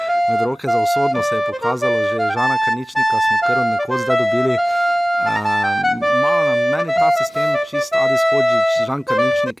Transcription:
bandoneon
0.08 F5
0.68 F5
1.14 D5
1.53 C5
1.62 A#4
1.82 D5
2.19 F5
2.29 G5
2.37 A5
2.96 A5
3.42 F5
3.79 D5
3.90 C5
4.10 E5
4.49 E5
4.58 F5
5.26 A5
5.35 A#5
5.45 A5
5.64 G5
5.84 F#5
6.02 D5
6.78 D5
6.88 E5
6.97 F5
7.16 E5
7.36 E5
7.54 D5
7.74 D5
7.92 E5
9.08 C5
9.18 D5
9.46 C5

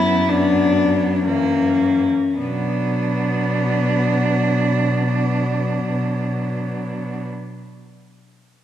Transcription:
cello
Already playing: F#2 F#3 B3 E4
0.28 F#3 B3 D4
1.15 D4
1.25 E3 A#3 C#4
2.37 B2 F#3 B3 D4

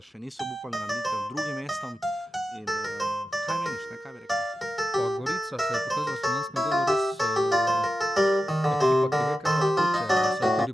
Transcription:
harpsichord
0.40 G5
0.73 D#5
0.89 D5
1.05 C5
1.37 D5
1.69 D#5
2.03 F5
2.34 F#5
2.68 A4
2.85 A#4
3.00 C5
3.33 D5
3.49 C5
3.66 A#4
4.30 D5 F5
4.61 A#4
4.78 A4
4.94 G4
5.26 A4
5.59 A#4 E5
5.74 D5
5.90 C5
6.07 A#4
6.24 A4 C#5
6.56 E4 C#5
6.72 F4
6.87 G4 E5
7.20 A4 C#5
7.36 G4
7.52 F4 D5
7.67 C5
7.84 A#4
8.01 A4
8.16 G3 A#4 D5
8.48 D#3
8.64 D3
8.80 C3 C5
9.12 D3 A#4
9.45 D#3 A4 C5
9.61 G4
9.77 F3 F4
9.94 D#4
10.09 F#3 D4 D5
10.17 D#5
10.24 D5
10.42 A2 F#4
10.59 A#2

